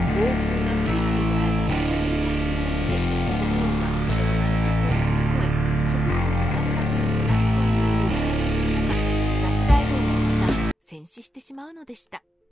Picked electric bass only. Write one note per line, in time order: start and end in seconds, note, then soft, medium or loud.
0.07 0.83 D1 medium
0.87 1.64 A1 medium
1.68 2.84 D1 medium
2.89 3.26 F1 medium
3.28 4.04 D1 medium
4.08 4.84 A1 medium
4.89 6.05 D1 medium
6.09 6.46 F1 medium
6.48 7.25 D1 medium
7.29 8.05 A1 medium
8.09 8.85 D1 medium
8.90 9.66 G#1 medium
9.70 10.46 D1 medium
10.49 10.71 A1 medium